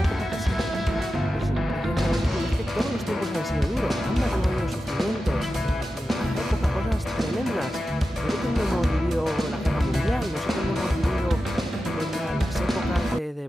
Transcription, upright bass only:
\new Staff \with { instrumentName = "Upright bass" } { \clef bass \time 4/4 \key c \lydian \tempo 4 = 109 fis,16 r8 a,16 r8 a,,16 r16 g,,8 g,,8 r16 f,,16 g,,16 a,,16 | c,8 r4. r16 d,16 r16 b,,16 r16 c,16 a,,16 b,,16 | c,8 r4 d,8 c,8 r8. c16 r16 b,,16 | c,8 r4. r16 d,16 r16 b,,16 r16 c,16 a,,16 b,,16 |
c,8 r4 d,8 c,8 r8. c16 r16 b,,16 | c,8 r4. r16 d,16 r16 b,,16 r16 c,16 a,,16 b,,16 | }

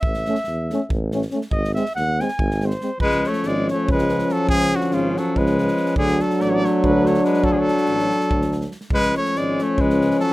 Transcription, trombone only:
\new Staff \with { instrumentName = "Trombone" } { \clef bass \time 7/8 \tempo 4 = 142 r8 a8 r8 a8 r8 a8 a8 | r8 gis8 r8 gis8 r8 gis8 gis8 | eis2.~ eis8~ | eis2.~ eis8 |
fis2.~ fis8~ | fis2. r8 | eis2.~ eis8 | }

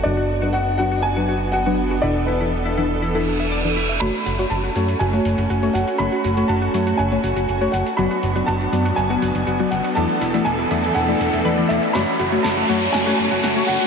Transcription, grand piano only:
\new Staff \with { instrumentName = "Grand piano" } { \time 4/4 \key fis \minor \tempo 4 = 121 d''4 fis''8 fis''8 gis''4 fis''4 | d''8 b'4 r2 r8 | b''4 a''4 gis''4. fis''8 | b''4 a''4 gis''4. fis''8 |
b''4 a''4 gis''4. fis''8 | a''4 gis''4 fis''4. e''8 | b''4 a''4 gis''4. fis''8 | }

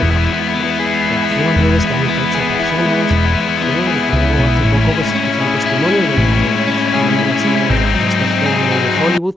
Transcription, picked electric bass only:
\new Staff \with { instrumentName = "Picked electric bass" } { \clef bass \time 3/4 \key e \major \tempo 4 = 117 e,,8 r2 r8 | e,,8 r2 r8 | e,,8 r4. cis,8 b,,8 | a,,8 r2 r8 |
a,,8 r2 r8 | gis,,8 r2 r8 | }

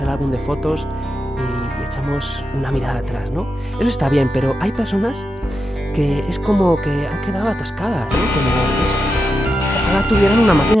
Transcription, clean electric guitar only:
\new Staff \with { instrumentName = "Clean electric guitar" } { \clef bass \time 4/4 \key c \minor \tempo 4 = 89 <c, c bes ees'>8 g,8 c8 g8 bes8 ees'8 bes8 c8 | g,8 d8 g8 b8 d'8 g'8 d'8 g8 | g,8 d8 g8 b8 d'8 g'8 d'8 g8 | c,8 g,8 g,8 g4 g4 c8 | }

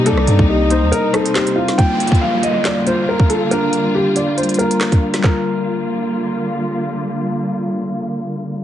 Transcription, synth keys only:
\new Staff \with { instrumentName = "Synth keys" } { \time 4/4 \key g \minor \tempo 4 = 139 <g bes c' ees'>4~ <g bes c' ees'>16 r16 <g bes c' ees'>4 <g bes c' ees'>4~ <g bes c' ees'>16 r16 | <g bes f'>4.~ <g bes f'>16 r8. <g bes f'>4~ <g bes f'>16 r16 | <g bes d'>4. r16 <g bes f'>8. <g bes f'>4~ <g bes f'>16 r16 | <g bes f'>1~ |
<g bes f'>1 | }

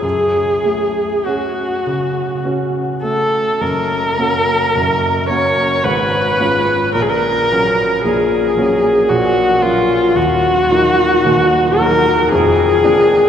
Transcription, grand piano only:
\new Staff \with { instrumentName = "Grand piano" } { \clef bass \time 3/4 \key fis \minor \tempo 4 = 54 fis,8 a8 <cis' fis'>8 cis8 <cis' fis'>8 a8 | \key fis \major <fis,, fis,>8 <ais cis' fis'>8 <fis,, fis,>8 <ais cis' fis'>8 <gis,, gis,>8 <gis cis' eis'>8 | <ais,, ais,>8 <fis ais cis'>8 <ais,, ais,>8 <fis ais cis'>8 <ais,, ais,>8 <fis ais cis'>8 | <dis,, dis,>8 <fis ais dis'>8 <dis,, dis,>8 <fis ais dis'>8 <eis,, eis,>8 <eis ais d'>8 | }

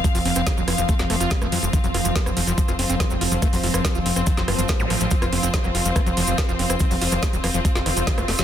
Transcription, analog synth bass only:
\new Staff \with { instrumentName = "Analog synth bass" } { \clef bass \time 4/4 \tempo 4 = 142 r16 f,,16 f,,16 f,,16 r16 ees,,16 f,,16 f,,16 r16 f,,16 f,,16 f,,16 r16 f,,16 f,16 f,,16 | r16 f,,16 f,,16 f,,16 r16 f,,16 f,,16 f,,16 r16 f,,16 f,,16 f,,16 r16 f,,16 f,,16 f,,16 | r16 f,,16 f,,16 f,,16 r16 ees,,16 f,,16 f,,16 r16 f,,16 ges,,16 ges,,16 r16 a,,16 a,,16 a,,16 | r16 f,,16 f,,16 f,,16 r16 f,,16 f,,16 f,,16 r16 f,,16 f,,16 f,,16 r16 f,,16 f,,16 f,,16 |
r16 f,,16 f,,16 f,,16 r16 ees,,16 f,,16 f,,16 r16 f,,16 f,,16 f,,16 r16 ges,,16 f,,16 f,,16 | }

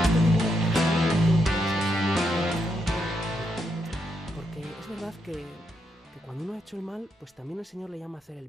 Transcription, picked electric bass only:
\new Staff \with { instrumentName = "Picked electric bass" } { \clef bass \time 4/4 \key a \minor \tempo 4 = 85 a,,8 a,,8 e,8 a,,8 g,4 f,8 a,,8 | a,,4 a,,8 g,,8 a,,8 c,8 a,,8 f,8 | b,,8 d,8 e,4 a,4 d,8 a,,8 | }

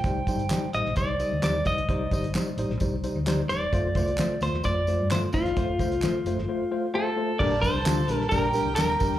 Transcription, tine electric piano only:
\new Staff \with { instrumentName = "Tine electric piano" } { \time 4/4 \key f \mixolydian \tempo 4 = 130 << { r1 | r1 | r1 | r2 r8 f''8 a''4 |
r1 | } \\ { <g ees' c''>8 <g ees' c''>8 <g ees' c''>8 <g ees' c''>8 <g ees' c''>8 <g ees' c''>8 <g ees' c''>8 <g ees' c''>8 | <g ees' c''>8 <g ees' c''>8 <g ees' c''>8 <g ees' c''>8 <g ees' c''>8 <g ees' c''>8 <g ees' c''>8 <g ees' c''>8 | <a f' c''>8 <a f' c''>8 <a f' c''>8 <a f' c''>8 <a f' c''>8 <a f' c''>8 <a f' c''>8 <a f' c''>8 | <a f' c''>8 <a f' c''>8 <a f' c''>8 <a f' c''>8 <a f' c''>8 <a f' c''>8 <a f' c''>8 <a f' c''>8 |
<g d' bes'>8 <g d' bes'>8 <g d' f'>8 <g d' bes'>8 <g d' bes'>8 <g d' bes'>8 <g d' bes'>8 <g d' bes'>8 | } >> }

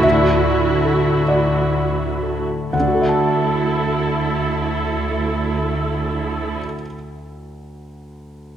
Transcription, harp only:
\new Staff \with { instrumentName = "Harp" } { \time 6/8 \key d \major \tempo 4. = 41 << { <d fis' a' d'' e'' fis''>8 fis'8 a'8 fis''8 e''8 a'8~ | a'2.~ | a'2. | } \\ { r2. | <d d' fis' a' e'' a''>2.~ | <d d' fis' a' e'' a''>2. | } >> }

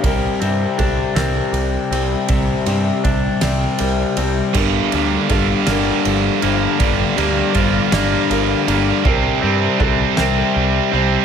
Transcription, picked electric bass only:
\new Staff \with { instrumentName = "Picked electric bass" } { \clef bass \time 6/8 \key c \dorian \tempo 4. = 53 c,8 g,8 c,8 c,8 c,8 c,8 | c,8 g,8 c,8 c,8 c,8 c,8 | g,,8 d,8 g,,8 g,,8 g,,8 g,,8 | g,,8 d,8 g,,8 g,,8 g,,8 g,,8 |
c,8 g,8 c,8 c,8 c,8 c,8 | }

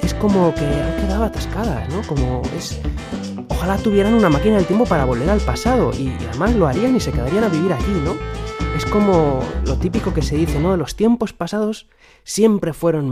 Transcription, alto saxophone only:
\new Staff \with { instrumentName = "Alto saxophone" } { \time 4/4 \key a \dorian \tempo 4 = 112 d'8 e'2. r8 | r2 r8 c''4.~ | c''8 d''8 a'8 a'2 r8 | r8 a'4 f'4 a'4 a'8~ |
a'2~ a'8 r4. | r1 | }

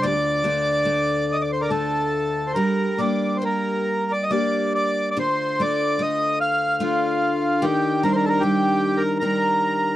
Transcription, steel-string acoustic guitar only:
\new Staff \with { instrumentName = "Steel-string acoustic guitar" } { \time 3/4 \key d \phrygian \tempo 4 = 73 <d, f'>8 <a d' f'>8 a4 <a d' f'>4 | <g g'>8 <bes d' g'>8 bes4 <bes d' g'>4 | <d, f'>8 <a f'>8 a4 <a d' f'>4 | <ees d'>8 <g c' d'>8 g4 <g c' d'>4 | }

